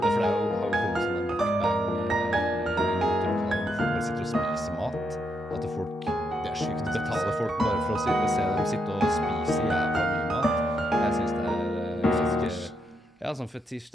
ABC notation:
X:1
M:3/4
L:1/16
Q:1/4=122
K:Ebm
V:1 name="Grand piano"
[Bb]2 [Aa]4 [aa']2 [ff']3 e' | [=d=d']2 [Bb]4 [bb']2 [aa']3 f' | [Bb]2 [Aa]4 ^g' _g' [ff']4 | [ee']8 z4 |
[Aa]2 [Gg]4 [gg']2 [ee']3 d' | [cc']3 e' [Gg]4 [Aa]4 | [Aa]2 [Gg]4 [gg']2 [ff']3 e' | [=d=d']3 f' [Aa]4 [Bb]4 |
[E,,B,,G,B,EGe']2 z8 z2 |]
V:2 name="Grand piano"
A,,4 [F,CF]4 [F,CF]4 | A,,4 [F,B,=D]4 [F,B,D]4 | [G,,G,B,E]4 [^G,,=E,=B,=E]4 [_B,,=D,_B,F]4 | E,,4 [E,B,G]4 [E,B,G]4 |
E,,4 [E,B,E]4 [E,B,E]4 | E,,4 [E,A,E]4 [E,A,E]4 | E,,4 [E,B,E]4 [E,B,E]4 | E,,4 [A,B,F]4 [A,B,F]4 |
z12 |]